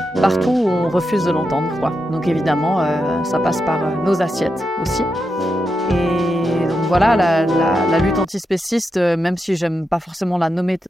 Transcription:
Already playing: F#5
0.14 F#2 D#3 B3, snare
0.38 D#3 B3, snare
0.53 snare
0.65 B1 D#3 B3 A4
0.85 C5
0.93 B4
1.19 F#2
1.44 A4
1.71 B1 G4
1.83 F#4
2.11 F#4
2.23 F#2 G4
2.49 A4
2.75 E2 G3 B3 A4
3.01 B4
3.29 B1 B4
3.55 A4
3.80 E2 E4 G4
3.95 D#4 F#4
4.21 D#4 F#4
4.32 C2 E4 G4
4.59 F#4 A4
4.84 B1 F#3 D#4 F#4 A4, kick
5.13 G4 B4, snare
5.21 A4 C5
5.29 G4 B4
5.38 F#2, snare
5.65 F#4 A4, snare
5.77 snare
5.91 B1 D#4 G4, kick
6.06 D#4 F#4
6.17 snare
6.33 D#4 F#4
6.42 B1 D#4 G4, snare
6.69 F#4 A4, snare
6.81 snare
6.90 G4 B4
6.94 E2 G3 E4 A4, kick
7.01 E4
7.21 snare
7.47 C2 G4 B4, snare
7.74 F#4 A4, snare
7.87 snare
7.99 B1 F#3 D#4 G4, kick
8.13 D#4 F#4, snare

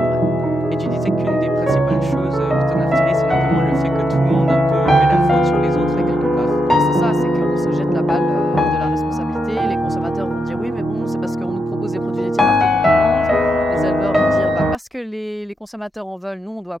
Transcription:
Already playing: E2 E3 D#4 G#4 B4 C#5 E5
0.00 B2
0.22 E3
0.43 D#4
0.64 G#4
0.86 B2
1.07 E3
1.27 D#4 D#5
1.48 G#4
1.66 C#2 C#5
1.90 E3
2.12 C#4
2.33 A4
2.50 C#3 D#5
2.74 E3
2.91 C#4 E5
3.13 A4
3.30 C#2 F#5
3.51 E3
3.72 C#4
3.92 A4
4.11 C#3
4.30 E3
4.48 C#4 E5
4.71 A4
4.86 D2 G5
5.11 F3
5.29 B3 F5
5.53 G#4
5.75 D3
5.97 F3
6.22 B3
6.48 G#4
6.70 D3 A#5
6.95 F3
7.18 B3
7.42 G#4
7.65 D3
7.89 F3
8.09 B3 G#5
8.35 G#4
8.54 D#2 G#5
8.84 D#3
9.10 A#3
9.35 A#4
9.57 A#2 G5
9.83 D#3
10.07 A#3
10.31 A#4
10.54 A#2
10.77 D#3
11.02 A#3
11.25 A#4
11.48 A#2
11.71 D#3
11.96 A#3
12.18 A#4
12.39 G#1 G#5
12.61 F#5
12.84 D#2 E5
13.29 B3 G#4 D#5
13.76 D#3
14.14 G#1 D#5
14.59 D#2

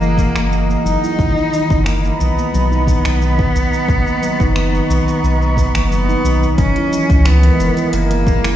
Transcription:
Already playing: F#1 E3 A#3 G#4 D#5 F#5 A#5
0.03 shaker
0.18 kick, shaker
0.36 F#1, finger snap, shaker
0.52 shaker
0.69 A#3, shaker
0.85 F#1 F#3 D#4, shaker
1.03 E4, shaker
1.19 B1 D#3 A#5 B5, kick, shaker
1.38 shaker
1.52 D#3, shaker
1.70 F#1, kick, shaker
1.86 A#3, finger snap, shaker
2.05 shaker
2.20 B1 B3, shaker
2.38 A#3, shaker
2.54 B1 F#3, shaker
2.72 D#4, shaker
2.87 D#3, kick, shaker
3.05 B1, finger snap, shaker
3.21 D#3, shaker
3.39 kick, shaker
3.55 B1, shaker
3.73 shaker
3.88 B1 C#6, kick, shaker
4.06 A#3, shaker
4.22 F#3, shaker
4.40 F#1 D#4, kick, shaker
4.56 D#3, finger snap, shaker
4.74 shaker
4.89 B1 D#3, shaker
5.08 shaker
5.23 B1, shaker
5.42 shaker
5.57 kick, shaker
5.75 F#1 A#3, finger snap, shaker
5.90 F#3 B3, shaker
6.09 D#4, shaker
6.24 B1 D#3, shaker
6.43 shaker
6.58 F#1 F#3 G#3 C#4 E4 A#4 D#5, kick, closed hi-hat, shaker
6.76 E4, closed hi-hat
6.92 E3, shaker
7.10 C#2, kick, closed hi-hat, shaker
7.26 E3 B3, finger snap, closed hi-hat, shaker
7.43 closed hi-hat
7.59 F#1, shaker
7.77 closed hi-hat, shaker
7.93 F#1 A#3, closed hi-hat, shaker
8.11 A#3, closed hi-hat
8.27 F#3, kick, shaker
8.44 F#1 E4, finger snap, shaker

